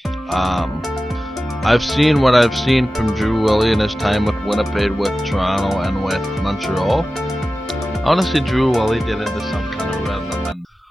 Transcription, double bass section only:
\new Staff \with { instrumentName = "Double bass section" } { \clef bass \time 4/4 \key d \minor \tempo 4 = 114 r8 d,8 r8 d,8 r8 d,8 r8 d,8 | r8 d,8 r8 d,8 r8 d,8 r8 d,8 | r8 d,8 r8 d,8 r8 d,8 r8 d,8 | r8 d,8 r8 d,8 r8 d,8 r8 d,8 |
r8 d,8 r8 d,8 r8 d,8 r8 d,8 | }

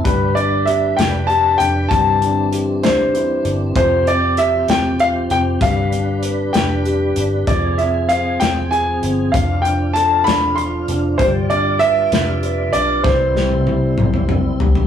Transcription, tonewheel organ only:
<<
  \new Staff \with { instrumentName = "Tonewheel organ" } { \time 6/8 \key c \major \tempo 4. = 65 << { b'2. | r2. | g'2. | b'2. |
aes'2. | f'2. | d''2. | e'2. | } \\ { d'2. | c'2.~ | c'2. | d'2. |
c'2. | d'2. | f'2. | r2. | } >> }
  \new Staff \with { instrumentName = "Tonewheel organ" } { \clef bass \time 6/8 \key c \major g2. | e2. | f2. | g2. |
f2.~ | f2. | g2. | c'2. | }
>>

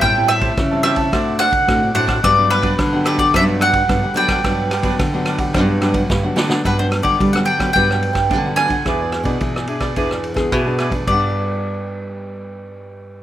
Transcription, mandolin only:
\new Staff \with { instrumentName = "Mandolin" } { \time 4/4 \key g \major \tempo 4 = 109 g''8 e''4 e''4 fis''4 fis''8 | d''8 b'4 b'16 d''16 e''8 fis''4 g''8~ | g''2. r4 | b'16 c''8 d''8 fis''16 g''8 g''4. aes''8~ |
aes''2. r4 | d''1 | }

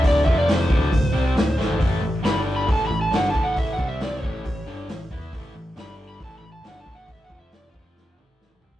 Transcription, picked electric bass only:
\new Staff \with { instrumentName = "Picked electric bass" } { \clef bass \time 4/4 \key a \dorian \tempo 4 = 136 d,,8 f,,4 d,,8 d,,8 c,8 d,,8 a,,8 | a,,8 a,,8 g,,4 a,,8 a,,8 g,,8 a,,8~ | a,,8 c,4 a,,8 a,,8 g,,8 a,,8 e,8 | a,,8 a,,8 g,,4 a,,8 a,,8 g,,8 a,,8~ |
a,,8 f,,4 f,,4 a,,4 c,8 | }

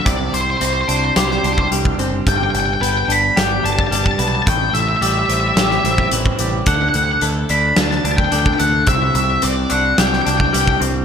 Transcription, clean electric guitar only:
\new Staff \with { instrumentName = "Clean electric guitar" } { \time 4/4 \key c \lydian \tempo 4 = 109 c4 c'8 d'8 g'8 d'8 g8 c'8 | g,4 b8 d'8 g'8 d'8 g8 b8 | a,4 g8 c'8 g'8 c'8 e8 g8 | d4 a8 d'4 d'8 d8 a8 |
c4 c'8 d'8 g'8 d'8 g8 c'8 | }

